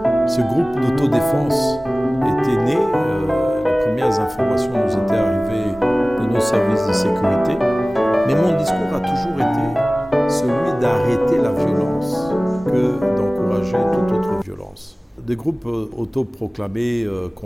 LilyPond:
<<
  \new Staff \with { instrumentName = "Grand piano" } { \time 4/4 \key e \minor \tempo 4 = 83 << { e''8 g''4. e''4 a''4 | fis''8 e''8 dis''8 g''16 fis''16 e''8 d''4. | b'8. cis''16 d''8 b'8 e''8 d''8 cis''16 d''8 e''16 | fis''8 g''8 fis''8 e''8 d''8 cis''8 b'4 |
d''2 d''4 g''4 | } \\ { e'8. fis'16 g'8 e'8 a'8 g'8 fis'16 g'8 a'16 | b'8 c''8 b'8 a'8 g'8 fis'8 e'4 | fis'4 g'16 a'16 r16 a'16 g'8 fis'16 g'16 a'8 b'8 | ais'2 a'8 g'16 fis'4~ fis'16 |
a'2 g'4 b'8 a'8 | } >> }
  \new Staff \with { instrumentName = "Grand piano" } { \clef bass \time 4/4 \key e \minor << { r1 | r1 | d'16 cis'16 b16 a4~ a16 g4 e'4~ | e'4 d'8 cis'8 b4 d'16 cis'16 b16 a16 |
fis16 a16 b16 cis'16 a8 b16 cis'16 b4 g4 | } \\ { b,4 c16 d16 e16 d16 c8 b,16 c16 d8 e8 | dis2 b,8 a,16 g,4~ g,16 | b,8 a,8 g,8 fis,8 e,8 b,8 a,8 g,8 | fis,4 ais,8 cis8 d8 e8 d8 cis8 |
d8. e16 fis8 d8 g8 fis8 e16 fis8 g16 | } >> }
>>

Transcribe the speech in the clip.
ce groupe d'autodéfense était né. les premières informations nous étaient arrivées de nos services de sécurité. Mais mon discours a toujours été celui d'arrêter la violence que d'encourager toute autre violence des groupes euh, autoproclamés euh,